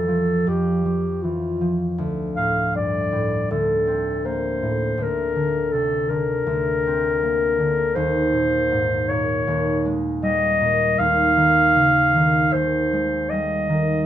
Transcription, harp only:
Already playing: F2 E3
0.08 F3
0.47 F2
0.85 F3
1.24 E3
1.61 F3
1.98 D2
2.37 A2
2.75 G2
3.12 A2
3.51 D2
3.87 C4
4.25 A#3
4.62 A2
4.98 D2
5.36 D3
5.74 C3
6.10 D3
6.46 D2
6.87 C4
7.23 A#3
7.59 D3
7.96 D#2
8.33 A#2
8.71 G#2
9.10 A#2
9.47 D#2
9.85 G#3
10.22 G3
10.61 A#2
11.00 D#2
11.37 D#3
11.76 C#3
12.15 D#3
12.53 D#2
12.93 G#3
13.32 G3
13.69 D#3

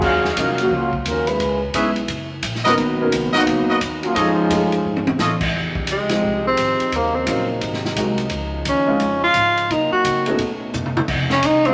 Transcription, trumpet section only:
0.02 F#4 C#5 D#5 F5
1.74 G#4 B4 C#5 E5
2.64 F#4 A#4 B4 D#5
3.33 F#4 A#4 B4 D#5
3.68 F#4 A#4 B4 D#5
4.15 F4 A4 C#5 D#5
5.19 F4 A4 C#5 D#5

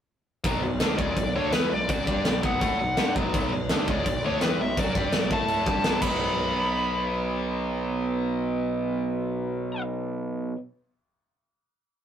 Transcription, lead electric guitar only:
0.98 D5
1.36 C#5
1.53 B4
1.73 D5
1.90 D5
2.45 F#5
3.91 D5
4.26 C#5
4.43 B4
4.61 E5
4.79 D5
5.33 A5
6.02 B5

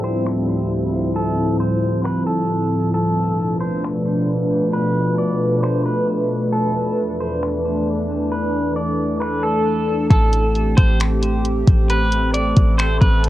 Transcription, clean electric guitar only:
0.04 C5
1.16 A4
1.60 C5
2.04 B4
2.27 A4
2.94 A4
3.61 C5
4.73 B4
5.18 D5
5.63 C5
5.85 B4
6.52 A4
7.20 C5
8.32 B4
8.76 D5
9.20 B4
9.43 A4
10.11 A4
10.77 C5
11.90 B4
12.34 D5
12.78 C5
13.01 B4

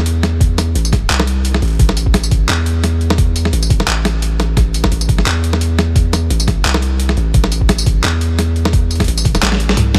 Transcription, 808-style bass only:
Already playing: E2
0.75 A1
1.10 C2
1.62 A1
1.79 A1
2.14 A1
2.49 E2
3.53 A1
3.88 A1
4.57 A1
4.92 A1
5.26 E2
6.30 A1
6.65 C2
7.17 A1
7.34 A1
7.69 A1
8.04 E2
9.08 A1
9.43 A1
9.77 C2

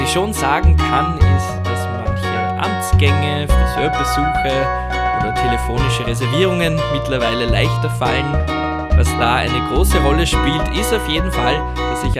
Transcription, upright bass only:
Already playing: D#2
0.63 D#2
1.21 F#2
1.50 F#2
2.07 F#2
2.92 F#2
3.49 B1
3.78 B1
4.35 B1
5.21 B1
5.77 A#1
6.07 A#1
6.63 A#1
7.48 A#1
8.06 D#2
8.34 D#2
8.91 D#2
9.76 C2
10.32 B1
10.61 B1
11.18 B1
12.04 F#1

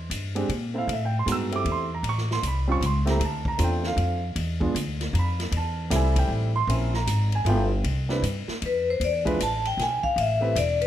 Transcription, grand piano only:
0.35 G#3 C4 D4 G4
0.74 A3 C4 E4 A4 F5
0.93 E5
1.05 G5
1.19 C6
1.26 G#3 B3 D#4 F#4
1.32 E6
1.52 A3 C4 E4 G4
1.56 D6
1.72 C6
1.95 A#5
2.09 C#6
2.33 C6
2.48 B5
2.68 G3 C4 C#4 F4
2.72 C#6
2.86 C6
3.06 A3 C4 E4 G4
3.10 A#5
3.25 A5
3.48 A#5
3.58 A3 C4 D4 F4
3.64 G5
3.87 F5
4.60 G#3 B3 D4 F4
5.14 A#5
5.19 B5
5.57 A5
5.90 G3 A3 C4 E4
5.95 G#5
6.19 G5
6.56 C6
6.68 A#3 C4 C#4 E4
6.95 A#5
7.35 G#5
7.45 A3 B3 E4 F4
7.49 G5
8.09 G3 C4 D4 E4 B4
9.25 G#3 D4 E4 F4 B4
10.40 A3 C4 E4 G4 B4

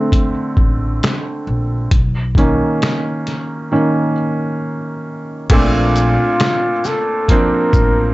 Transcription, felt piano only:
Already playing: D3 A3 C4
2.37 D#3 A#3 C#4
3.72 D#3 A#3 C#4
5.51 A#2 A3 C4 D4
7.30 F3 A#3 C4 D4

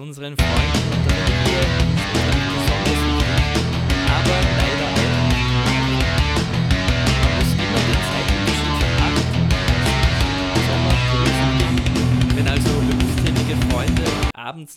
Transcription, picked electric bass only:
0.39 E1
0.57 D2
0.75 E1
0.92 E1
1.09 F#1
1.27 E1
1.45 C2
1.62 E1
1.80 E1
1.97 G1
2.15 E1
2.33 F#1
2.68 G1
2.86 D2
3.20 E1
3.38 D2
3.56 E1
3.73 E1
3.90 F#1
4.08 E1
4.26 C2
4.43 E1
4.60 F#1
4.96 E1
5.31 B1
5.66 C2
6.00 E1
6.18 D2
6.35 E1
6.53 E1
6.71 F#1
6.88 E1
7.05 C2
7.23 E1
7.41 E1
7.58 G1
7.76 E1
7.94 F#1
8.29 G1
8.47 D2
8.81 E1
8.99 D2
9.16 E1
9.34 E1
9.51 F#1
9.68 E1
9.86 C2
10.03 E1
10.20 F#1
10.55 E1
10.90 B1
11.26 C2
11.60 E1
11.78 E1
11.96 E1
12.30 A1
12.48 E1
12.67 B1
13.01 E1
13.36 E1
13.54 E1
13.70 E1
13.88 E2
14.06 G1
14.23 G1

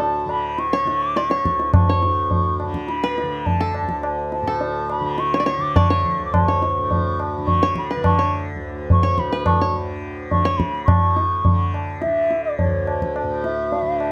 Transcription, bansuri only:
Already playing: A5
0.30 B5
0.59 C#6
1.03 D6
1.17 C#6
1.75 C#6
2.88 B5
3.46 A5
4.33 A5
4.91 B5
5.19 C#6
5.61 D6
5.76 C#6
6.26 D6
6.33 C6
6.45 C#6
7.47 C#6
7.78 B5
8.05 C#6
8.92 C#6
9.19 B5
9.46 C#6
10.31 C#6
10.58 B5
10.85 C#6
12.01 E5
12.44 D5
12.59 C#5
13.44 E5

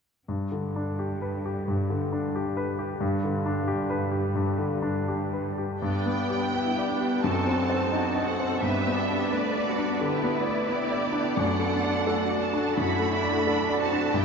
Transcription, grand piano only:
0.28 G2
0.52 D3
0.76 D4
0.99 G4
1.22 B4
1.46 G4
1.68 G2
1.90 D3
2.12 D4
2.36 G4
2.57 B4
2.79 G4
3.01 G2
3.24 D3
3.46 D4
3.68 G4
3.90 B4
4.11 G4
4.35 G2
4.58 D3
4.82 D4
5.08 G4
5.33 B4
5.58 G4
5.82 G2
6.06 B3
6.30 G4
6.54 B4
6.78 D5
7.00 G4
7.24 F#2
7.47 C4
7.70 C5
7.92 D#4
8.15 D#5
8.40 C5
8.62 G2
8.86 B3
9.10 D5
9.32 B4
9.57 D5
9.79 D4
10.01 D3
10.23 B3
10.46 D5
10.69 B4
10.91 D5
11.12 D4
11.37 F#2
11.59 A3
11.84 D5
12.07 A4
12.29 D5
12.53 D4
12.77 F#2
12.99 A3
13.24 D5
13.47 A4
13.69 D5
13.92 D4
14.14 G2

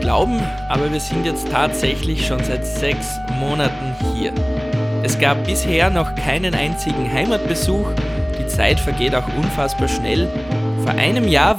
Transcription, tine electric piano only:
1.10 C4 D#4 G4
1.15 A4
4.00 A#3 C4 D#4 A4
4.72 C4 D#4
4.77 A4
6.88 C4 D#4 G4
6.93 A4
9.79 A#3 C4 D#4 A4
10.50 C4 D#4
10.55 A4

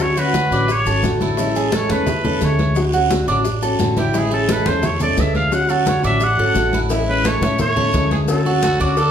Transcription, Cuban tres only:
0.17 F#4
0.52 D4
0.87 A4
1.22 E4
1.39 E4
1.56 G#4
1.73 A4
2.07 E5
2.25 A4
2.94 F#4
3.28 D4
3.63 A4
3.97 E4
4.15 E4
4.31 G#4
4.49 A4
4.83 E5
5.01 A4
5.70 F#4
6.04 D4
6.39 A4
6.74 E4
6.91 E4
7.26 A4
7.43 E5
7.77 A4
8.46 F#4
8.81 D4

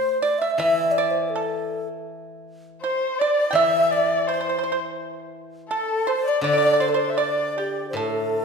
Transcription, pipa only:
Already playing: C5
0.22 D5
0.42 E5
0.59 E5
0.98 D5
1.36 A4
2.84 C5
3.21 D5
3.51 G5
3.55 E5
4.29 C5
4.34 C5
4.41 C5
4.49 C5
4.59 C5
4.64 C5
4.72 C5
5.71 A4
6.07 C5
6.44 D5
6.53 D5
6.58 D5
6.66 D5
6.73 D5
6.80 D5
6.94 C5
7.18 D5
7.58 G4
7.97 A4

